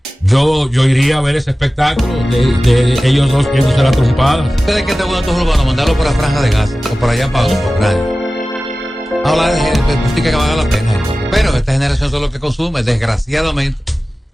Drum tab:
CC |------|------|------|------|
HH |x--x--|xxxxxx|xxxxxx|xxxxxx|
SD |------|---r--|---r--|---r--|
BD |------|o-o---|o-o--o|o-o---|

CC |------|x-----|
HH |------|-xxxxx|
SD |------|---r--|
BD |------|o----o|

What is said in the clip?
yo, yo iría a ver ese espectáculo de, de ellos dos yéndose las trompadas. ¿Sabes qué está bueno estos urbanos? Mandarlo para Franja de Gaza o para allá, para, para Ucrania. Hablar de, de que valga la pena, señor. Pero esta generación es lo que consume, desgraciadamente.